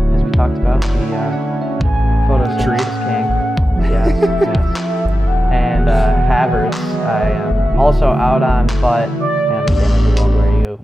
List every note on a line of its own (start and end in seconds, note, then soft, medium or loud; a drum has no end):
0.00 0.22 D1 loud
0.00 1.76 D3 medium
0.00 1.79 D3 medium
0.00 1.77 A3 medium
0.00 3.74 C#4 medium
0.00 1.77 E4 medium
0.00 1.79 E4 medium
0.00 1.77 F#4 medium
0.00 1.78 F#4 medium
0.00 0.83 C#5 medium
0.34 0.45 F#1 soft
0.34 kick medium
0.62 1.00 F#1 medium
0.83 1.10 D5 medium
0.83 1.10 F#5 medium
0.83 clap loud
1.12 1.31 F#5 medium
1.12 1.31 A5 medium
1.33 1.60 D5 medium
1.33 1.59 F#5 medium
1.61 2.08 C#5 medium
1.61 2.08 E5 medium
1.79 2.41 A1 loud
1.79 3.73 A2 medium
1.79 3.73 A3 medium
1.79 3.76 A3 medium
1.79 3.74 C#4 medium
1.79 3.76 G#4 medium
1.79 2.33 G#5 loud
1.79 kick loud
1.84 3.75 G#4 medium
1.84 3.76 B4 medium
2.32 3.79 F#5 loud
2.59 2.67 G#1 soft
2.80 clap loud
3.29 3.40 G#1 soft
3.57 3.73 G#1 medium
3.57 kick medium
3.76 4.15 F1 medium
3.76 5.70 F3 medium
3.76 5.72 F3 medium
3.76 5.70 C4 medium
3.76 5.72 E4 medium
3.76 5.71 E4 medium
3.76 5.72 G4 medium
3.76 5.72 A4 medium
3.76 5.28 E5 loud
3.80 5.72 G4 medium
3.80 3.87 G#4 medium
3.88 5.76 A4 medium
4.27 4.38 E1 soft
4.55 4.71 E1 medium
4.55 kick medium
4.76 clap loud
5.05 5.27 G1 medium
5.25 5.63 D#1 medium
5.25 6.70 F#5 loud
5.72 6.34 E1 loud
5.72 7.68 D#3 medium
5.72 7.66 E3 medium
5.72 7.69 F#3 medium
5.72 7.67 B3 medium
5.72 7.69 B3 medium
5.72 9.64 F#4 medium
5.72 7.69 G#4 medium
5.77 7.68 F#4 medium
5.77 7.69 G#4 medium
6.52 6.60 F#1 soft
6.68 6.76 D5 medium
6.73 7.25 D#5 medium
6.73 clap loud
7.22 7.33 F#1 soft
7.22 8.70 E5 medium
7.50 7.66 F#1 medium
7.69 8.09 D1 medium
7.69 9.64 C#3 medium
7.69 9.63 D3 medium
7.69 9.66 E3 medium
7.69 9.66 A3 medium
7.69 9.64 A3 medium
7.69 9.66 E4 medium
7.74 9.65 E4 medium
7.74 9.66 F#4 medium
8.20 8.32 F#1 soft
8.49 8.87 F#1 medium
8.70 clap loud
9.20 10.63 D5 loud
9.66 10.65 A1 loud
9.66 10.65 A2 medium
9.66 10.65 A3 medium
9.66 10.65 B3 medium
9.66 10.65 D4 medium
9.66 10.65 G4 medium
9.66 kick loud
9.66 closed hi-hat medium
9.66 crash loud
9.71 10.65 D4 medium
9.71 10.65 G4 medium
10.17 10.65 B5 medium
10.17 closed hi-hat medium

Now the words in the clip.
as we talked about, the uh, photosynthesis the king. Yes, yes. And uh, Havertz, I am also out on, but I understand there's a world where you